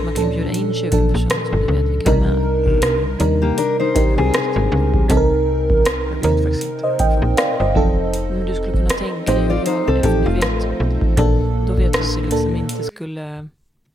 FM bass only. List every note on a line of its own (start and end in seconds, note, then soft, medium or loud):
0.00 0.18 A#1 loud
0.16 0.48 D2 medium
0.92 1.01 A#1 soft
1.14 1.28 A#1 medium
1.53 1.66 G1 medium
1.68 2.00 C#2 loud
2.06 3.16 C2 loud
3.20 3.52 D#2 medium
3.96 4.05 C2 soft
4.18 4.31 C2 medium
4.56 4.69 G#1 loud
4.72 5.04 C#2 loud
5.10 6.20 C2 loud
6.24 6.56 D#2 medium
7.00 7.08 A#1 soft
7.22 7.35 A#1 medium
7.60 7.77 G1 medium
7.76 9.03 F1 loud
9.28 9.59 A1 medium
9.88 10.01 C2 medium
10.04 10.22 A1 medium
10.26 10.44 F1 medium
10.42 10.74 A1 medium
10.80 10.98 B1 medium
11.17 12.33 A#1 loud
12.32 12.63 D2 loud